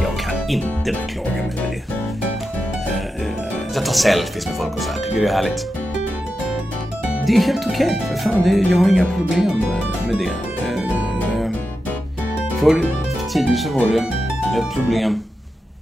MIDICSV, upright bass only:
0, 0, Header, 1, 2, 480
1, 0, Start_track
1, 0, Tempo, 321199
1, 912, Time_signature, 4, 2, 24, 8
1, 22410, End_track
2, 0, Start_track
2, 0, Title_t, "Upright bass"
2, 0, Program_c, 0, 32
2, 0, Note_on_c, 0, 28, 76
2, 715, Note_off_c, 0, 28, 0
2, 907, Note_on_c, 0, 38, 91
2, 1675, Note_off_c, 0, 38, 0
2, 1859, Note_on_c, 0, 35, 88
2, 2629, Note_off_c, 0, 35, 0
2, 2814, Note_on_c, 0, 33, 96
2, 3586, Note_off_c, 0, 33, 0
2, 3784, Note_on_c, 0, 28, 78
2, 4551, Note_off_c, 0, 28, 0
2, 4731, Note_on_c, 0, 38, 90
2, 5503, Note_off_c, 0, 38, 0
2, 5694, Note_on_c, 0, 33, 73
2, 6466, Note_off_c, 0, 33, 0
2, 6654, Note_on_c, 0, 38, 89
2, 7427, Note_off_c, 0, 38, 0
2, 7617, Note_on_c, 0, 33, 77
2, 8389, Note_off_c, 0, 33, 0
2, 8583, Note_on_c, 0, 38, 88
2, 9353, Note_off_c, 0, 38, 0
2, 9549, Note_on_c, 0, 33, 82
2, 10318, Note_off_c, 0, 33, 0
2, 10503, Note_on_c, 0, 38, 88
2, 11275, Note_off_c, 0, 38, 0
2, 11461, Note_on_c, 0, 33, 75
2, 12235, Note_off_c, 0, 33, 0
2, 12428, Note_on_c, 0, 31, 90
2, 13200, Note_off_c, 0, 31, 0
2, 13384, Note_on_c, 0, 38, 75
2, 14158, Note_off_c, 0, 38, 0
2, 14350, Note_on_c, 0, 31, 93
2, 15122, Note_off_c, 0, 31, 0
2, 15310, Note_on_c, 0, 38, 83
2, 16082, Note_off_c, 0, 38, 0
2, 16271, Note_on_c, 0, 32, 88
2, 17043, Note_off_c, 0, 32, 0
2, 17235, Note_on_c, 0, 35, 81
2, 17645, Note_off_c, 0, 35, 0
2, 17707, Note_on_c, 0, 37, 79
2, 18121, Note_off_c, 0, 37, 0
2, 18190, Note_on_c, 0, 38, 94
2, 18962, Note_off_c, 0, 38, 0
2, 19142, Note_on_c, 0, 36, 82
2, 19557, Note_off_c, 0, 36, 0
2, 19621, Note_on_c, 0, 38, 77
2, 20037, Note_off_c, 0, 38, 0
2, 20102, Note_on_c, 0, 40, 90
2, 20876, Note_off_c, 0, 40, 0
2, 21068, Note_on_c, 0, 36, 79
2, 21480, Note_off_c, 0, 36, 0
2, 21550, Note_on_c, 0, 35, 80
2, 21961, Note_off_c, 0, 35, 0
2, 22031, Note_on_c, 0, 33, 92
2, 22410, Note_off_c, 0, 33, 0
2, 22410, End_track
0, 0, End_of_file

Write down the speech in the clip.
Jag kan inte beklaga mig över det. Eh, eh, Jag tar selfies med folk och så här. Tycker du det är härligt? Det är helt okej, för fan. Det, jag har inga problem eh, med det. Eh, eh, Förr i tiden så var det ett problem...